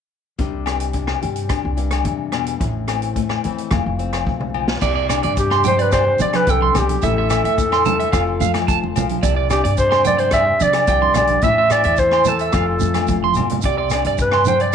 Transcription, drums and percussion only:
0.39 kick medium
0.39 closed hi-hat soft
0.66 cross-stick medium
0.66 closed hi-hat soft
0.66 low agogo medium
0.80 closed hi-hat soft
0.93 kick medium
0.93 closed hi-hat soft
1.07 cross-stick medium
1.07 low agogo medium
1.22 closed hi-hat soft
1.36 closed hi-hat soft
1.49 kick medium
1.49 cross-stick medium
1.49 closed hi-hat soft
1.49 low agogo medium
1.77 closed hi-hat soft
1.91 cross-stick medium
1.91 closed hi-hat soft
1.91 low agogo medium
2.05 kick medium
2.05 closed hi-hat soft
2.32 cross-stick medium
2.32 closed hi-hat soft
2.32 low agogo medium
2.46 closed hi-hat soft
2.61 kick medium
2.61 closed hi-hat soft
2.88 cross-stick medium
2.88 closed hi-hat soft
2.88 low agogo medium
3.02 closed hi-hat soft
3.16 kick medium
3.16 closed hi-hat soft
3.29 cross-stick medium
3.29 low agogo medium
3.44 closed hi-hat soft
3.58 closed hi-hat soft
3.71 kick medium
3.71 cross-stick medium
3.71 closed hi-hat soft
3.71 low agogo medium
3.99 closed hi-hat soft
4.13 cross-stick medium
4.13 closed hi-hat soft
4.13 low agogo medium
4.27 kick medium
4.40 mid tom soft
4.54 low agogo medium
4.68 snare medium
4.81 kick medium
4.81 crash medium
4.81 shekere medium
5.09 cross-stick medium
5.09 closed hi-hat soft
5.09 low agogo medium
5.09 shekere medium
5.23 closed hi-hat soft
5.37 kick medium
5.37 closed hi-hat soft
5.37 shekere medium
5.51 cross-stick medium
5.51 low agogo medium
5.64 closed hi-hat soft
5.64 high conga medium
5.64 low conga medium
5.64 shekere medium
5.79 closed hi-hat soft
5.92 kick medium
5.92 cross-stick medium
5.92 closed hi-hat soft
5.92 low agogo medium
5.92 shekere medium
6.19 closed hi-hat soft
6.19 high conga medium
6.19 shekere medium
6.33 cross-stick medium
6.33 closed hi-hat soft
6.33 high conga medium
6.33 low agogo medium
6.47 kick medium
6.47 closed hi-hat soft
6.47 shekere medium
6.61 high conga medium
6.75 cross-stick medium
6.75 closed hi-hat soft
6.75 low conga medium
6.75 low agogo medium
6.75 shekere medium
6.89 closed hi-hat medium
6.89 high conga medium
7.02 kick medium
7.02 closed hi-hat soft
7.02 shekere medium
7.30 cross-stick medium
7.30 closed hi-hat soft
7.30 low agogo medium
7.30 shekere medium
7.45 closed hi-hat soft
7.58 kick medium
7.58 closed hi-hat soft
7.58 shekere medium
7.72 cross-stick medium
7.72 low agogo medium
7.85 closed hi-hat soft
7.85 high conga medium
7.85 low conga medium
7.85 shekere medium
8.00 closed hi-hat soft
8.13 kick medium
8.13 cross-stick medium
8.13 closed hi-hat soft
8.13 low agogo medium
8.13 shekere medium
8.40 closed hi-hat soft
8.40 high conga medium
8.40 shekere medium
8.54 cross-stick medium
8.54 closed hi-hat soft
8.54 high conga medium
8.54 low agogo medium
8.68 kick medium
8.68 closed hi-hat soft
8.68 shekere medium
8.84 high conga medium
8.96 closed hi-hat soft
8.96 low conga medium
8.96 low agogo medium
8.96 shekere medium
9.09 closed hi-hat soft
9.09 high conga medium
9.23 kick medium
9.23 closed hi-hat soft
9.23 shekere medium
9.50 cross-stick medium
9.50 closed hi-hat soft
9.50 low agogo medium
9.50 shekere medium
9.65 closed hi-hat soft
9.77 kick medium
9.77 closed hi-hat soft
9.77 shekere medium
9.92 cross-stick medium
9.92 low agogo medium
10.04 closed hi-hat soft
10.04 high conga medium
10.04 low conga medium
10.04 shekere medium
10.18 closed hi-hat soft
10.31 kick medium
10.31 cross-stick medium
10.31 closed hi-hat medium
10.31 low agogo medium
10.31 shekere medium
10.60 closed hi-hat soft
10.60 high conga medium
10.60 shekere medium
10.73 cross-stick medium
10.73 closed hi-hat medium
10.73 low agogo medium
10.87 kick medium
10.87 closed hi-hat medium
10.87 shekere medium
11.03 high conga medium
11.14 cross-stick medium
11.14 closed hi-hat soft
11.14 low conga medium
11.14 low agogo medium
11.14 shekere medium
11.27 closed hi-hat soft
11.27 high conga medium
11.41 kick medium
11.41 closed hi-hat soft
11.41 low conga medium
11.41 shekere medium
11.70 cross-stick medium
11.70 closed hi-hat soft
11.70 low agogo medium
11.70 shekere medium
11.83 closed hi-hat soft
11.83 shekere soft
11.97 kick medium
11.97 closed hi-hat soft
11.97 shekere medium
12.11 cross-stick medium
12.11 low agogo medium
12.25 closed hi-hat soft
12.25 high conga medium
12.25 low conga medium
12.25 shekere medium
12.39 closed hi-hat soft
12.39 shekere soft
12.53 kick medium
12.53 cross-stick medium
12.53 closed hi-hat soft
12.53 low agogo medium
12.53 shekere medium
12.80 closed hi-hat soft
12.80 high conga medium
12.80 shekere medium
12.94 cross-stick medium
12.94 closed hi-hat soft
12.94 high conga medium
12.94 low agogo medium
12.94 shekere soft
13.07 kick medium
13.07 closed hi-hat soft
13.07 high conga soft
13.07 shekere medium
13.25 high conga medium
13.34 closed hi-hat soft
13.34 low agogo medium
13.34 shekere medium
13.38 low conga medium
13.49 closed hi-hat soft
13.49 low conga medium
13.62 kick medium
13.62 closed hi-hat soft
13.62 shekere medium
13.90 cross-stick medium
13.90 closed hi-hat soft
13.90 low agogo medium
13.90 shekere medium
14.04 closed hi-hat soft
14.18 kick medium
14.18 closed hi-hat soft
14.18 shekere medium
14.32 cross-stick medium
14.32 low agogo medium
14.45 closed hi-hat soft
14.45 high conga medium
14.45 low conga medium
14.45 shekere medium
14.60 closed hi-hat soft

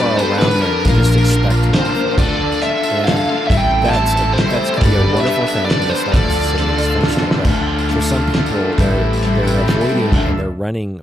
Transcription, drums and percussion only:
0.19 tambourine loud
0.41 snare medium
0.41 closed hi-hat medium
0.51 tambourine medium
0.85 kick loud
0.85 closed hi-hat medium
0.85 tambourine loud
1.07 tambourine soft
1.18 tambourine medium
1.30 closed hi-hat medium
1.50 tambourine loud
1.63 tambourine soft
1.73 snare medium
1.73 closed hi-hat medium
1.85 tambourine medium
2.17 kick loud
2.17 tambourine loud
2.17 crash loud
2.52 tambourine medium
2.62 closed hi-hat medium
2.83 tambourine loud
3.07 snare medium
3.07 closed hi-hat medium
3.17 tambourine medium
3.50 kick loud
3.50 closed hi-hat medium
3.50 tambourine loud
3.85 tambourine medium
3.93 closed hi-hat medium
4.17 tambourine loud
4.38 snare medium
4.38 closed hi-hat medium
4.50 tambourine medium
4.81 kick loud
4.81 closed hi-hat medium
4.81 tambourine loud
5.17 tambourine medium
5.26 closed hi-hat medium
5.48 tambourine loud
5.70 snare medium
5.70 closed hi-hat medium
5.82 tambourine medium
6.14 kick loud
6.14 closed hi-hat medium
6.14 tambourine medium
6.25 tambourine soft
6.37 tambourine soft
6.46 tambourine medium
6.58 closed hi-hat medium
6.68 tambourine soft
6.78 tambourine loud
7.01 snare medium
7.01 tambourine soft
7.11 tambourine medium
7.17 snare medium
7.31 snare loud
7.45 kick loud
7.45 crash loud
7.45 tambourine medium
7.56 tambourine soft
7.78 tambourine medium
7.89 closed hi-hat medium
7.89 tambourine soft
8.10 tambourine loud
8.34 snare medium
8.34 closed hi-hat medium
8.46 tambourine medium
8.78 kick loud
8.78 closed hi-hat medium
8.78 tambourine medium
8.92 tambourine soft
9.13 tambourine medium
9.23 closed hi-hat medium
9.23 tambourine soft
9.47 tambourine loud
9.68 snare loud
9.68 closed hi-hat medium
9.81 tambourine medium
10.12 kick loud
10.12 crash loud
10.12 tambourine medium

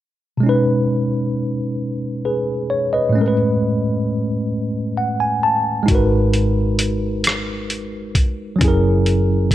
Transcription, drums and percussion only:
5.88 kick medium
5.88 closed hi-hat medium
6.33 closed hi-hat soft
6.79 closed hi-hat medium
7.24 cross-stick medium
7.24 closed hi-hat medium
7.70 closed hi-hat soft
8.15 kick medium
8.15 closed hi-hat soft
8.61 kick medium
8.61 closed hi-hat soft
9.06 closed hi-hat soft
9.51 kick medium

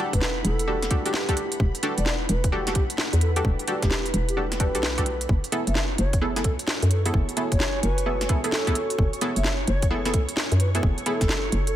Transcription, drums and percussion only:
0.13 kick loud
0.13 closed hi-hat medium
0.21 snare loud
0.45 closed hi-hat medium
0.59 closed hi-hat medium
0.82 snare medium
0.82 closed hi-hat medium
0.91 kick loud
0.91 closed hi-hat medium
1.06 closed hi-hat medium
1.14 snare loud
1.29 kick medium
1.29 closed hi-hat medium
1.37 closed hi-hat medium
1.52 closed hi-hat medium
1.60 kick loud
1.75 closed hi-hat soft
1.83 closed hi-hat loud
1.98 closed hi-hat medium
2.06 snare loud
2.29 closed hi-hat medium
2.44 kick loud
2.44 closed hi-hat medium
2.67 snare medium
2.67 closed hi-hat medium
2.75 kick loud
2.75 closed hi-hat loud
2.90 closed hi-hat medium
2.98 snare loud
3.13 closed hi-hat medium
3.21 closed hi-hat medium
3.36 closed hi-hat medium
3.45 kick loud
3.59 closed hi-hat soft
3.68 closed hi-hat loud
3.82 kick loud
3.82 snare medium
3.82 closed hi-hat medium
3.91 snare loud
4.06 closed hi-hat soft
4.14 closed hi-hat loud
4.29 closed hi-hat medium
4.52 snare medium
4.52 closed hi-hat medium
4.60 kick loud
4.60 closed hi-hat loud
4.75 closed hi-hat medium
4.83 snare loud
4.98 kick medium
4.98 closed hi-hat medium
5.06 closed hi-hat loud
5.21 closed hi-hat medium
5.29 kick loud
5.44 closed hi-hat soft
5.52 closed hi-hat loud
5.67 closed hi-hat medium
5.75 snare loud
5.98 closed hi-hat medium
6.13 kick loud
6.13 closed hi-hat medium
6.36 snare medium
6.36 closed hi-hat medium
6.44 kick loud
6.44 closed hi-hat loud
6.59 closed hi-hat medium
6.68 snare loud
6.82 closed hi-hat medium
6.91 closed hi-hat loud
7.06 closed hi-hat medium
7.14 kick loud
7.29 closed hi-hat soft
7.37 closed hi-hat loud
7.52 kick loud
7.52 closed hi-hat medium
7.60 snare loud
7.83 closed hi-hat medium
7.98 closed hi-hat medium
8.21 snare medium
8.21 closed hi-hat soft
8.29 kick loud
8.29 closed hi-hat loud
8.44 closed hi-hat medium
8.52 snare loud
8.67 kick medium
8.67 closed hi-hat medium
8.75 closed hi-hat medium
8.90 closed hi-hat medium
8.99 kick loud
9.13 closed hi-hat soft
9.21 closed hi-hat loud
9.36 closed hi-hat medium
9.44 snare loud
9.68 closed hi-hat medium
9.82 kick loud
9.82 closed hi-hat medium
10.05 snare medium
10.05 closed hi-hat soft
10.14 kick loud
10.14 closed hi-hat loud
10.29 closed hi-hat medium
10.37 snare loud
10.52 closed hi-hat soft
10.60 closed hi-hat medium
10.75 closed hi-hat medium
10.83 kick loud
10.98 closed hi-hat soft
11.06 closed hi-hat medium
11.21 kick loud
11.21 snare medium
11.21 closed hi-hat medium
11.29 snare loud
11.52 closed hi-hat medium
11.67 closed hi-hat medium

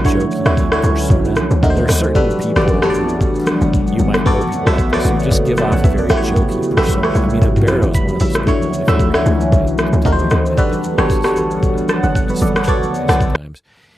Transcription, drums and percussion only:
0.04 kick loud
0.04 low conga medium
0.04 shaker medium
0.20 high conga medium
0.20 shaker medium
0.31 shaker loud
0.46 cross-stick loud
0.46 high conga medium
0.46 shaker medium
0.57 kick loud
0.57 shaker medium
0.72 cross-stick loud
0.72 shaker medium
0.84 shaker loud
0.98 shaker medium
1.10 kick loud
1.10 low conga medium
1.10 shaker medium
1.25 shaker medium
1.36 cross-stick medium
1.36 high conga medium
1.36 shaker medium
1.51 shaker medium
1.62 kick loud
1.62 low conga medium
1.62 shaker medium
1.77 high conga medium
1.77 shaker medium
1.88 cross-stick medium
1.88 shaker medium
2.03 shaker medium
2.15 kick loud
2.15 low conga medium
2.15 shaker medium
2.30 high conga medium
2.30 shaker medium
2.42 shaker medium
2.56 cross-stick loud
2.56 high conga medium
2.56 shaker medium
2.68 kick loud
2.68 shaker medium
2.82 cross-stick loud
2.82 shaker medium
2.94 shaker loud
3.09 shaker medium
3.20 kick loud
3.20 low conga medium
3.20 shaker medium
3.35 shaker soft
3.46 cross-stick medium
3.46 high conga medium
3.46 shaker medium
3.61 shaker medium
3.73 kick medium
3.73 low conga medium
3.73 shaker medium
3.87 high conga medium
3.87 shaker medium
3.99 shaker medium
4.14 cross-stick loud
4.14 shaker medium
4.25 kick loud
4.25 low conga medium
4.25 shaker medium
4.41 high conga medium
4.41 shaker medium
4.52 shaker loud
4.67 cross-stick loud
4.67 high conga medium
4.67 shaker medium
4.78 kick medium
4.78 shaker medium
4.93 cross-stick loud
4.93 shaker medium
5.05 shaker loud
5.19 shaker medium
5.31 kick loud
5.31 low conga medium
5.31 shaker medium
5.46 shaker medium
5.57 cross-stick medium
5.57 high conga medium
5.57 shaker medium
5.72 shaker medium
5.84 kick loud
5.84 low conga medium
5.84 shaker medium
5.98 high conga medium
5.98 shaker medium
6.09 cross-stick medium
6.09 shaker medium
6.25 shaker medium
6.36 kick loud
6.36 low conga medium
6.36 shaker medium
6.51 high conga medium
6.51 shaker medium
6.63 shaker loud
6.77 cross-stick loud
6.77 high conga medium
6.77 shaker medium
6.89 kick loud
6.89 shaker medium
7.03 cross-stick loud
7.03 shaker medium
7.15 shaker loud
7.30 shaker medium
7.42 kick loud
7.42 low conga medium
7.42 shaker medium
7.56 mid tom loud
7.56 shaker soft
7.67 cross-stick medium
7.67 high conga medium
7.67 shaker medium
7.82 shaker medium
7.94 kick loud
7.94 low conga medium
7.94 shaker medium
8.08 high conga medium
8.08 shaker medium
8.20 open hi-hat medium
8.20 shaker medium
8.35 cross-stick medium
8.35 shaker medium
8.47 kick loud
8.47 low conga medium
8.47 shaker medium
8.62 high conga medium
8.62 shaker medium
8.73 shaker loud
8.88 cross-stick loud
8.88 high conga medium
8.88 shaker medium
8.99 kick loud
8.99 shaker medium
9.14 cross-stick loud
9.14 shaker medium
9.26 shaker loud
9.40 shaker medium
9.52 kick loud
9.52 low conga medium
9.52 shaker medium
9.67 shaker soft
9.78 cross-stick loud
9.78 high conga medium
9.78 shaker medium
9.93 shaker medium
10.04 kick loud
10.04 low conga medium
10.04 shaker medium
10.19 high conga medium
10.19 shaker soft
10.30 cross-stick medium
10.30 shaker medium
10.46 shaker medium
10.57 kick loud
10.57 low conga medium
10.57 shaker medium
10.72 high conga medium
10.72 shaker medium
10.84 shaker loud
10.98 cross-stick loud
10.98 high conga medium
10.98 shaker medium
11.10 kick loud
11.10 shaker medium
11.24 cross-stick loud
11.24 shaker medium
11.36 shaker loud
11.51 shaker medium
11.63 kick loud
11.63 low conga medium
11.63 shaker medium
11.78 shaker medium
11.88 cross-stick medium
11.88 high conga medium
11.88 shaker medium
12.03 shaker medium
12.15 kick loud
12.15 low conga medium
12.15 shaker medium
12.29 high conga medium
12.29 shaker medium
12.41 shaker medium
12.56 cross-stick loud
12.56 shaker medium
12.68 kick loud
12.68 low conga medium
12.68 shaker medium
12.83 high conga medium
12.83 shaker medium
12.94 shaker medium
13.09 cross-stick loud
13.09 high conga medium
13.09 shaker medium
13.20 kick loud
13.20 shaker medium

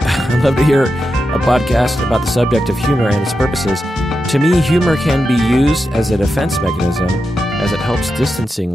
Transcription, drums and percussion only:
0.01 kick loud
0.01 cross-stick medium
0.01 closed hi-hat soft
0.01 low agogo medium
0.01 shekere medium
0.30 closed hi-hat soft
0.30 high conga medium
0.30 low conga medium
0.30 shekere medium
0.45 closed hi-hat soft
0.57 kick medium
0.57 cross-stick medium
0.57 closed hi-hat medium
0.57 low agogo medium
0.57 shekere medium
0.73 high conga medium
0.85 closed hi-hat soft
0.85 high conga medium
0.85 low conga medium
0.85 shekere medium
0.99 cross-stick medium
0.99 closed hi-hat soft
0.99 low agogo medium
1.14 kick medium
1.14 closed hi-hat medium
1.14 shekere medium
1.41 cross-stick medium
1.41 closed hi-hat soft
1.41 low agogo medium
1.41 shekere medium
1.56 closed hi-hat soft
1.56 high conga medium
1.56 shekere soft
1.70 kick medium
1.70 closed hi-hat medium
1.70 shekere medium
1.85 cross-stick medium
1.85 low agogo medium
1.98 closed hi-hat medium
1.98 low conga medium
1.98 shekere medium
2.14 closed hi-hat medium
2.26 kick loud
2.26 cross-stick medium
2.26 closed hi-hat medium
2.26 low agogo medium
2.26 shekere medium
2.54 closed hi-hat medium
2.54 high conga medium
2.54 low conga medium
2.54 shekere medium
2.70 closed hi-hat medium
2.83 kick medium
2.83 cross-stick medium
2.83 closed hi-hat medium
2.83 low agogo medium
2.83 shekere medium
2.99 high conga medium
3.11 closed hi-hat soft
3.11 high conga medium
3.11 low conga medium
3.11 shekere loud
3.26 cross-stick medium
3.26 closed hi-hat medium
3.26 low agogo medium
3.40 kick medium
3.40 closed hi-hat medium
3.40 shekere medium
3.67 cross-stick medium
3.67 closed hi-hat soft
3.67 low agogo medium
3.67 shekere medium
3.83 closed hi-hat soft
3.83 high conga medium
3.83 shekere soft
3.96 kick medium
3.96 closed hi-hat soft
3.96 shekere medium
4.11 cross-stick medium
4.11 low agogo medium
4.25 closed hi-hat medium
4.25 low conga medium
4.25 shekere medium
4.41 closed hi-hat soft
4.53 kick medium
4.53 cross-stick medium
4.53 closed hi-hat medium
4.53 low agogo medium
4.53 shekere medium
4.81 closed hi-hat medium
4.81 high conga medium
4.81 low conga medium
4.81 shekere medium
4.97 closed hi-hat soft
5.09 kick medium
5.09 cross-stick medium
5.09 closed hi-hat soft
5.09 low agogo medium
5.09 shekere medium
5.25 high conga medium
5.37 closed hi-hat soft
5.37 high conga medium
5.37 low conga medium
5.37 shekere loud
5.53 cross-stick medium
5.53 closed hi-hat soft
5.53 low agogo medium
5.66 kick medium
5.66 closed hi-hat soft
5.66 shekere medium
5.95 cross-stick medium
5.95 closed hi-hat soft
5.95 low agogo medium
6.09 closed hi-hat medium
6.09 high conga medium
6.23 kick medium
6.23 closed hi-hat medium
6.23 low conga medium
6.23 shekere medium
6.38 cross-stick medium
6.38 high conga medium
6.38 low agogo medium
6.52 closed hi-hat medium
6.52 low conga medium
6.52 shekere medium
6.67 closed hi-hat soft
6.67 shekere soft
6.80 kick loud
6.80 cross-stick medium
6.80 closed hi-hat medium
6.80 low agogo medium
6.80 shekere medium
7.09 closed hi-hat medium
7.09 high conga medium
7.09 low conga medium
7.09 shekere medium
7.24 closed hi-hat medium
7.37 kick medium
7.37 cross-stick medium
7.37 closed hi-hat medium
7.37 low agogo medium
7.37 shekere medium
7.53 high conga medium
7.66 closed hi-hat medium
7.66 high conga medium
7.66 low conga medium
7.66 shekere medium
7.80 cross-stick medium
7.80 closed hi-hat medium
7.80 low agogo medium
7.94 kick medium
7.94 crash medium
7.94 shekere medium
8.23 cross-stick medium
8.23 closed hi-hat soft
8.23 low agogo soft
8.23 shekere medium
8.38 closed hi-hat soft
8.38 high conga medium
8.38 low conga medium
8.38 shekere soft

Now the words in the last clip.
I'd love to hear a podcast about the subject of humor and its purposes. To me, humor can be used as a defense mechanism as it helps distancing